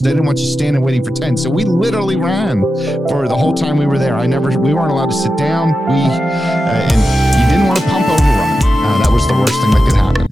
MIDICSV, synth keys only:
0, 0, Header, 1, 2, 480
1, 0, Start_track
1, 0, Key_signature, 0, "major"
1, 0, Tempo, 857143
1, 25, Time_signature, 4, 2, 24, 8
1, 5748, End_track
2, 0, Start_track
2, 0, Title_t, "Synth keys"
2, 0, Program_c, 0, 88
2, 0, Note_on_c, 0, 48, 63
2, 14, Note_on_c, 0, 60, 59
2, 27, Note_on_c, 0, 62, 56
2, 42, Note_on_c, 0, 64, 59
2, 56, Note_on_c, 0, 71, 68
2, 145, Control_c, 0, 64, 127
2, 1218, Note_off_c, 0, 71, 0
2, 1467, Note_on_c, 0, 72, 59
2, 1470, Note_on_c, 0, 67, 50
2, 1598, Note_off_c, 0, 72, 0
2, 1600, Note_off_c, 0, 67, 0
2, 1607, Note_on_c, 0, 74, 65
2, 1610, Note_on_c, 0, 69, 56
2, 1702, Note_off_c, 0, 74, 0
2, 1703, Note_off_c, 0, 69, 0
2, 1709, Note_on_c, 0, 76, 66
2, 1712, Note_on_c, 0, 71, 57
2, 1839, Note_off_c, 0, 76, 0
2, 1841, Note_off_c, 0, 71, 0
2, 1849, Note_on_c, 0, 79, 63
2, 1851, Note_on_c, 0, 74, 53
2, 1910, Note_off_c, 0, 48, 0
2, 1917, Note_off_c, 0, 60, 0
2, 1921, Note_on_c, 0, 53, 65
2, 1924, Note_off_c, 0, 62, 0
2, 1931, Note_off_c, 0, 64, 0
2, 1935, Note_on_c, 0, 60, 59
2, 1949, Note_on_c, 0, 64, 58
2, 1951, Control_c, 0, 64, 0
2, 1963, Note_on_c, 0, 67, 62
2, 1976, Note_on_c, 0, 69, 72
2, 2047, Control_c, 0, 64, 127
2, 2075, Note_off_c, 0, 79, 0
2, 2076, Note_off_c, 0, 74, 0
2, 2667, Note_on_c, 0, 79, 63
2, 2795, Note_off_c, 0, 79, 0
2, 2806, Note_on_c, 0, 81, 64
2, 2899, Note_off_c, 0, 81, 0
2, 2908, Note_on_c, 0, 79, 65
2, 3130, Note_off_c, 0, 79, 0
2, 3148, Note_on_c, 0, 81, 69
2, 3276, Note_off_c, 0, 81, 0
2, 3286, Note_on_c, 0, 77, 68
2, 3351, Note_off_c, 0, 53, 0
2, 3357, Note_off_c, 0, 60, 0
2, 3365, Note_off_c, 0, 64, 0
2, 3371, Note_off_c, 0, 67, 0
2, 3373, Note_on_c, 0, 53, 51
2, 3378, Note_off_c, 0, 69, 0
2, 3379, Note_off_c, 0, 77, 0
2, 3380, Note_on_c, 0, 60, 49
2, 3387, Note_on_c, 0, 76, 65
2, 3388, Note_on_c, 0, 52, 50
2, 3394, Note_on_c, 0, 67, 49
2, 3402, Note_on_c, 0, 72, 56
2, 3609, Note_off_c, 0, 76, 0
2, 3627, Note_on_c, 0, 76, 67
2, 3838, Note_on_c, 0, 48, 62
2, 3845, Note_off_c, 0, 60, 0
2, 3849, Note_off_c, 0, 76, 0
2, 3851, Note_on_c, 0, 60, 57
2, 3859, Note_off_c, 0, 53, 0
2, 3865, Note_on_c, 0, 62, 58
2, 3866, Note_off_c, 0, 52, 0
2, 3870, Note_off_c, 0, 67, 0
2, 3871, Control_c, 0, 64, 0
2, 3873, Note_off_c, 0, 72, 0
2, 3879, Note_on_c, 0, 64, 58
2, 3894, Note_on_c, 0, 69, 71
2, 3977, Control_c, 0, 64, 127
2, 5509, Note_off_c, 0, 48, 0
2, 5516, Note_off_c, 0, 60, 0
2, 5523, Note_off_c, 0, 62, 0
2, 5530, Note_off_c, 0, 64, 0
2, 5533, Note_on_c, 0, 48, 47
2, 5537, Note_off_c, 0, 69, 0
2, 5539, Note_on_c, 0, 60, 47
2, 5546, Note_on_c, 0, 62, 44
2, 5553, Note_on_c, 0, 64, 46
2, 5560, Note_on_c, 0, 71, 53
2, 5748, Note_off_c, 0, 48, 0
2, 5748, Note_off_c, 0, 60, 0
2, 5748, Note_off_c, 0, 62, 0
2, 5748, Note_off_c, 0, 64, 0
2, 5748, Note_off_c, 0, 71, 0
2, 5748, End_track
0, 0, End_of_file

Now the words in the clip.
They didn't want you standing waiting for ten. So we literally ran for the whole time we were there. I never, we weren't allowed to sit down. We uh, and you didn't want to pump overrun. Uh, that was the worst thing that could happen.